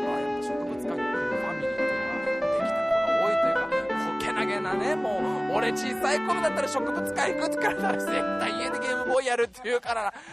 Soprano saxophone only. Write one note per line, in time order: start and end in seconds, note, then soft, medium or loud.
0.00 0.72 G#4 loud
0.97 1.15 A4 medium
1.14 1.33 B4 loud
1.31 1.62 C5 loud
1.62 1.77 C5 medium
1.78 2.24 C5 loud
2.26 2.41 C5 medium
2.41 2.61 D5 loud
2.60 2.90 E5 loud
2.91 3.06 E5 loud
3.07 3.53 E5 loud
3.55 3.63 B4 medium
3.71 3.79 C5 loud
3.89 4.19 A4 loud
4.21 4.66 A4 medium
4.70 4.87 G4 medium
4.85 6.13 F#4 medium
6.13 6.28 A4 medium
6.29 6.75 A4 medium
6.78 7.24 B4 medium
7.28 7.42 C5 medium
7.57 8.04 B4 medium
8.07 8.74 E4 medium
8.72 8.86 B4 medium
8.87 9.14 B4 medium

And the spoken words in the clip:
うわ、やっぱ植物館に来るファミリーっていうのは、もうできた子が多いというか、こう、けなげなね、もう、俺小さい頃だったら植物館行くって言ったら絶対家でゲームボーイやるって言うから